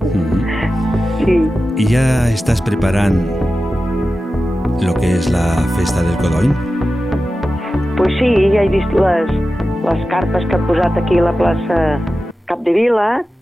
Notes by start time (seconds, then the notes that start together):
Already playing: E3 A3 C4 A4
0.01 A1
0.32 A1
0.63 A1
0.94 A1
1.24 A1
1.55 A1
1.86 A1
2.17 E1 F#3 B3 E4 G#4
2.48 E1
2.79 E1
3.10 E1
3.41 E1
3.72 E1
4.03 E1
4.34 E1
4.65 B1 D4 B4
4.96 B1
5.26 B1
5.57 B1
5.88 B1
6.19 B1
6.50 B1
6.81 B1
7.12 D2 A3 A4
7.43 D2
7.74 D2
8.05 D2
8.36 D2
8.67 D1
8.98 D2
9.29 D1
9.60 A1 E3 A3 C4
9.91 A1
10.21 A1
10.52 A1
10.83 A1
11.14 A1
11.45 A1
11.76 A1
12.07 E1 G#3 B3 F#4